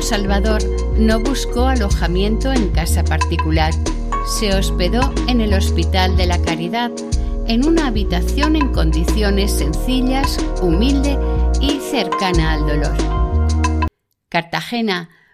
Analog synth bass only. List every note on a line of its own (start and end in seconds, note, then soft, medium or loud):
0.00 0.25 D#1 medium
0.27 1.10 A#1 medium
1.10 1.55 D#1 medium
1.58 1.87 C2 medium
1.90 2.85 G#1 loud
2.89 3.83 D#2 medium
3.86 4.49 D#1 medium
4.52 5.46 G#1 loud
5.50 6.44 D#2 medium
7.12 8.07 D#1 loud
8.10 9.05 A#1 medium
9.08 9.70 A#1 loud
9.73 10.68 D#1 loud
10.71 11.66 A#1 medium
12.34 13.29 G#1 loud
13.32 13.88 D#2 medium